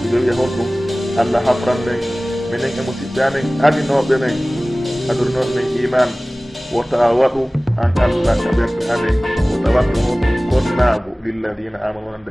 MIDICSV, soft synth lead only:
0, 0, Header, 1, 2, 480
1, 0, Start_track
1, 0, Key_signature, -2, "minor"
1, 0, Tempo, 566038
1, 992, Time_signature, 4, 2, 24, 8
1, 9317, End_track
2, 0, Start_track
2, 0, Title_t, "Soft synth lead"
2, 0, Program_c, 0, 80
2, 35, Note_on_c, 0, 65, 94
2, 395, Note_on_c, 0, 67, 99
2, 408, Note_off_c, 0, 65, 0
2, 746, Note_off_c, 0, 67, 0
2, 752, Note_on_c, 0, 67, 91
2, 995, Note_on_c, 0, 69, 108
2, 1008, Note_off_c, 0, 67, 0
2, 1472, Note_on_c, 0, 70, 102
2, 1485, Note_off_c, 0, 69, 0
2, 2432, Note_off_c, 0, 70, 0
2, 3631, Note_on_c, 0, 63, 91
2, 3871, Note_on_c, 0, 65, 108
2, 3884, Note_off_c, 0, 63, 0
2, 4232, Note_on_c, 0, 67, 107
2, 4245, Note_off_c, 0, 65, 0
2, 4588, Note_off_c, 0, 67, 0
2, 4593, Note_on_c, 0, 67, 96
2, 5039, Note_off_c, 0, 67, 0
2, 6752, Note_on_c, 0, 72, 118
2, 7115, Note_on_c, 0, 69, 102
2, 7128, Note_off_c, 0, 72, 0
2, 7234, Note_on_c, 0, 70, 108
2, 7247, Note_off_c, 0, 69, 0
2, 7593, Note_on_c, 0, 69, 101
2, 7605, Note_off_c, 0, 70, 0
2, 8075, Note_on_c, 0, 67, 97
2, 8088, Note_off_c, 0, 69, 0
2, 8435, Note_on_c, 0, 65, 86
2, 8448, Note_off_c, 0, 67, 0
2, 8914, Note_off_c, 0, 65, 0
2, 9317, End_track
0, 0, End_of_file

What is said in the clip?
هبه هون ɗum allah hafran men minen e musidɓe amen adinoɓe men adornoɓe men iman. Wota waɗu an allah ka ɓerɗe amen wota watta hon ɗum konnaago lilladina amanu wonande